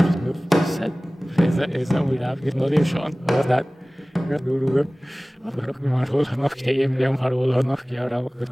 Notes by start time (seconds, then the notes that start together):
0.00 high conga
0.17 high conga
0.34 high conga
0.52 high conga
0.70 high conga
0.87 high conga
1.04 high conga
1.21 high conga
1.38 high conga
1.55 high conga
1.73 high conga
1.90 high conga
2.08 high conga
2.25 high conga
2.42 high conga
2.60 high conga
2.77 high conga
2.94 high conga
3.12 high conga
3.29 high conga
3.46 high conga
3.63 high conga
3.81 high conga
3.98 high conga
4.15 high conga
4.33 high conga
4.50 high conga
4.67 high conga
4.85 high conga
5.03 high conga
5.19 high conga
5.36 high conga
5.54 high conga
5.71 high conga
5.88 high conga
6.06 high conga
6.23 high conga
6.41 high conga
6.58 high conga
6.76 high conga
6.92 high conga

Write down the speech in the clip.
snuf zelf Deze is een goede avond, nog even schon. Wat dat? Ja, doe doe. Wat er ook maar rol nog geen, die maar rol nog ja, dan ook